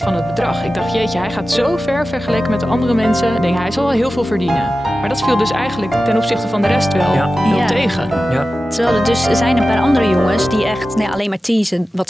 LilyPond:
<<
  \new Staff \with { instrumentName = "Grand piano" } { \time 3/4 \key bes \major \tempo 4 = 81 <d'' f''>8 <ees'' g''>8 <f'' a''>4 <bes' d''>4 | <c'' ees''>4 <c'' f''>2 | <f'' aes''>8 <g'' bes''>8 <aes'' c'''>4 <d'' f''>4 | <d'' g''>8 <fis'' a''>8 <g'' b''>4 <b' e''>4 |
<c'' ees''>16 <ees'' g''>16 <d'' f''>8 <ees'' g''>8 <c'' ees''>16 <bes' d''>16 <g' c''>4 | }
  \new Staff \with { instrumentName = "Grand piano" } { \clef bass \time 3/4 \key bes \major bes,,8 f,8 bes8 d'8 bes8 f,8 | <f,, f,>8 c8 g8 ees'8 bes8 c8 | des,8 aes,8 f8 des'8 bes,8 <d' a'>8 | <g,, g,>8 d8 fis8 d'8 e,8 <dis' gis'>8 |
<f,, f,>8 c8 g8 ees'8 c,8 <d' g'>8 | }
>>